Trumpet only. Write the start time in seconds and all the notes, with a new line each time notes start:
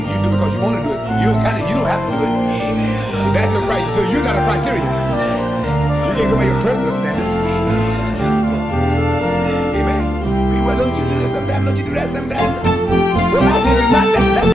0.06 D5
0.32 C5
0.58 D5
0.83 E5
1.08 F#5
1.34 E5
1.60 D5
1.86 C5
2.12 A#4
2.36 C5
2.60 D5
2.86 C5
3.11 A#4
3.36 A4
3.61 G4
3.86 A4
4.11 A#4
4.36 G5
4.63 F5
4.88 E5
5.13 D5
5.38 C5
5.64 A#4
5.89 D5
6.14 C5
6.39 A#4
6.65 A4
6.78 A#4
6.90 C5
7.16 A4
8.19 G4
8.44 F4
8.71 G4
8.96 A4
9.21 A#4
9.47 A4
9.73 G4
10.00 F4
10.25 E4
12.37 F4
12.64 A4
12.90 G4
13.15 F4
13.40 G4
13.53 A4
13.64 A#4
13.91 A4
14.16 G4
14.41 A4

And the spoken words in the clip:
You do because you want to do it. You don't got to. You don't have to do it. Amen. So that's no criteria. So you're not a criterion. You can't go by your personal standard. Amen. Come on. Amen. Amen. People, well, don't you do this sometimes? Don't you do that sometimes? What I did or not, that, that's